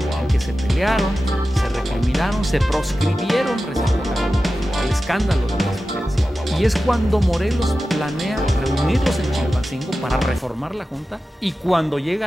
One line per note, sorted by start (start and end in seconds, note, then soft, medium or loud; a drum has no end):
0.00 0.27 D2 medium
0.00 1.52 D3 medium
0.00 1.52 A3 medium
0.00 1.52 C4 medium
0.00 1.52 G4 medium
0.00 snare soft
0.00 closed hi-hat soft
0.00 tambourine soft
0.12 tambourine medium
0.29 0.84 C2 loud
0.29 kick loud
0.29 closed hi-hat soft
0.29 tambourine soft
0.41 closed hi-hat medium
0.41 tambourine soft
0.59 closed hi-hat medium
0.59 tambourine soft
0.70 kick loud
0.70 snare medium
0.70 tambourine medium
0.87 1.13 G1 loud
0.87 1.08 C4 medium
0.87 1.08 D4 medium
0.87 1.08 G4 medium
0.87 1.08 A4 loud
0.87 closed hi-hat soft
0.87 tambourine soft
0.99 snare loud
0.99 closed hi-hat medium
0.99 tambourine soft
1.16 1.54 C2 loud
1.16 closed hi-hat medium
1.16 tambourine soft
1.27 1.44 C4 medium
1.27 1.44 D4 medium
1.27 1.44 G4 medium
1.27 1.44 A4 loud
1.27 tambourine medium
1.45 closed hi-hat soft
1.45 tambourine soft
1.48 closed hi-hat soft
1.51 closed hi-hat soft
1.54 2.00 G1 loud
1.54 6.14 G3 medium
1.54 6.14 A#3 medium
1.54 6.14 F4 medium
1.54 1.67 G4 medium
1.54 3.85 A4 medium
1.54 kick loud
1.54 closed hi-hat soft
1.57 closed hi-hat medium
1.57 tambourine soft
1.61 closed hi-hat soft
1.65 closed hi-hat soft
1.70 1.81 G4 medium
1.70 closed hi-hat soft
1.74 closed hi-hat medium
1.74 tambourine soft
1.85 tambourine medium
2.03 2.41 G1 loud
2.03 kick loud
2.03 closed hi-hat soft
2.03 tambourine soft
2.14 snare loud
2.14 closed hi-hat medium
2.14 tambourine soft
2.32 closed hi-hat medium
2.32 tambourine soft
2.43 2.99 G1 loud
2.43 tambourine medium
2.60 2.68 C5 medium
2.60 kick loud
2.60 closed hi-hat soft
2.60 tambourine soft
2.72 2.83 C5 medium
2.72 closed hi-hat medium
2.72 tambourine soft
2.90 snare soft
2.90 closed hi-hat soft
2.90 tambourine soft
3.00 3.15 G2 medium
3.00 3.24 A#3 medium
3.00 3.24 D4 medium
3.00 3.24 F4 medium
3.00 3.24 A4 medium
3.00 tambourine medium
3.19 closed hi-hat soft
3.19 tambourine soft
3.30 3.54 G4 medium
3.30 snare loud
3.30 closed hi-hat medium
3.30 tambourine soft
3.47 closed hi-hat soft
3.47 tambourine soft
3.58 tambourine medium
3.76 4.02 C2 loud
3.76 4.13 A#3 medium
3.76 4.13 D4 medium
3.76 4.13 F4 medium
3.76 4.13 A4 loud
3.76 tambourine soft
3.87 6.15 G4 medium
3.87 kick loud
3.87 closed hi-hat medium
3.87 tambourine soft
4.04 4.88 G1 loud
4.04 closed hi-hat medium
4.04 tambourine soft
4.16 4.31 A#3 medium
4.16 4.31 D4 medium
4.16 4.27 F4 loud
4.16 4.31 F4 medium
4.16 4.31 A4 loud
4.16 tambourine medium
4.33 4.44 A#3 medium
4.33 4.44 D4 medium
4.33 4.40 F4 medium
4.33 4.44 F4 medium
4.33 4.44 A4 medium
4.33 kick loud
4.33 closed hi-hat soft
4.33 tambourine soft
4.45 snare loud
4.45 closed hi-hat medium
4.45 tambourine soft
4.62 snare soft
4.62 closed hi-hat medium
4.62 tambourine soft
4.73 4.85 D4 medium
4.73 tambourine medium
4.78 tambourine medium
4.82 tambourine soft
4.87 4.98 D4 medium
4.87 tambourine soft
4.91 kick loud
4.91 closed hi-hat soft
4.91 tambourine soft
5.02 closed hi-hat medium
5.02 tambourine soft
5.20 5.58 A#1 loud
5.20 closed hi-hat soft
5.20 tambourine soft
5.31 kick loud
5.31 snare medium
5.31 tambourine medium
5.49 5.70 A#3 medium
5.49 5.69 D4 medium
5.49 5.70 F4 medium
5.49 5.70 A4 loud
5.49 closed hi-hat soft
5.49 tambourine soft
5.60 5.75 G2 medium
5.60 snare loud
5.60 closed hi-hat medium
5.60 tambourine soft
5.77 closed hi-hat soft
5.77 tambourine soft
5.89 6.06 A#3 loud
5.89 6.06 D4 medium
5.89 6.06 F4 medium
5.89 6.06 A4 loud
5.89 tambourine medium
6.06 6.16 G1 loud
6.17 6.61 D2 medium
6.17 10.38 D3 medium
6.17 10.38 A3 medium
6.17 10.38 C4 medium
6.17 10.38 G4 medium
6.17 kick loud
6.17 closed hi-hat medium
6.17 tambourine soft
6.35 closed hi-hat medium
6.35 tambourine soft
6.47 tambourine medium
6.56 tambourine soft
6.64 7.02 D2 loud
6.64 kick loud
6.64 closed hi-hat soft
6.75 snare loud
6.75 closed hi-hat medium
6.75 tambourine soft
6.93 closed hi-hat soft
6.93 tambourine soft
7.04 7.60 D2 loud
7.22 kick loud
7.22 closed hi-hat soft
7.22 tambourine soft
7.33 closed hi-hat medium
7.33 tambourine soft
7.51 snare soft
7.51 closed hi-hat soft
7.51 tambourine soft
7.62 7.77 D2 medium
7.62 7.86 C4 medium
7.62 7.86 D4 medium
7.62 7.85 G4 medium
7.62 7.85 A4 medium
7.62 tambourine medium
7.80 closed hi-hat soft
7.80 tambourine soft
7.91 snare loud
7.91 closed hi-hat medium
7.91 tambourine soft
8.08 closed hi-hat soft
8.08 tambourine soft
8.19 tambourine medium
8.37 8.63 G1 loud
8.37 8.75 C4 loud
8.37 8.75 D4 medium
8.37 8.75 G4 medium
8.37 8.75 A4 loud
8.37 tambourine soft
8.48 kick loud
8.48 closed hi-hat medium
8.48 tambourine soft
8.66 9.50 D2 medium
8.66 closed hi-hat medium
8.66 tambourine soft
8.77 8.92 C4 medium
8.77 8.92 D4 medium
8.77 8.92 G4 medium
8.77 8.92 A4 loud
8.77 tambourine medium
8.95 9.06 C4 medium
8.95 9.06 D4 medium
8.95 9.06 G4 medium
8.95 9.06 A4 loud
8.95 kick loud
8.95 closed hi-hat soft
8.95 tambourine soft
8.98 tambourine soft
9.01 tambourine soft
9.03 snare loud
9.03 closed hi-hat medium
9.03 tambourine soft
9.06 tambourine soft
9.15 tambourine soft
9.19 tambourine soft
9.24 snare soft
9.24 closed hi-hat medium
9.24 tambourine soft
9.35 tambourine medium
9.52 kick loud
9.52 closed hi-hat soft
9.52 tambourine soft
9.64 closed hi-hat medium
9.64 tambourine soft
9.81 closed hi-hat medium
9.81 tambourine soft
9.92 snare medium
9.92 tambourine medium
10.10 10.20 G1 medium
10.10 10.31 C4 medium
10.10 10.31 D4 medium
10.10 10.31 G4 medium
10.10 10.31 A4 loud
10.10 closed hi-hat soft
10.10 tambourine soft
10.21 10.38 D2 medium
10.21 snare loud
10.21 closed hi-hat medium
10.21 tambourine soft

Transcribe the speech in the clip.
en que se pelearon, se recriminaron, se proscribieron recíprocamente. Fue el escándalo de la insurgencia. Y es cuando Morelos planea reunirlos en Chilpancingo para reformar la Junta y cuando llega